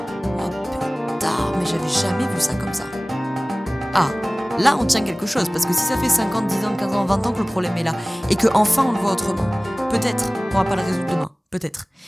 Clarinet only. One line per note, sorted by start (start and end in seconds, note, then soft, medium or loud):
0.00 0.82 D4 medium
0.80 1.96 F4 loud
1.94 2.52 G4 loud
2.52 3.05 G4 loud
3.08 3.67 D#4 loud
3.66 4.25 G4 loud
4.23 5.10 F4 medium
5.37 7.33 D#4 loud
7.66 9.95 F4 medium
9.94 11.09 G4 loud
11.08 11.24 A4 loud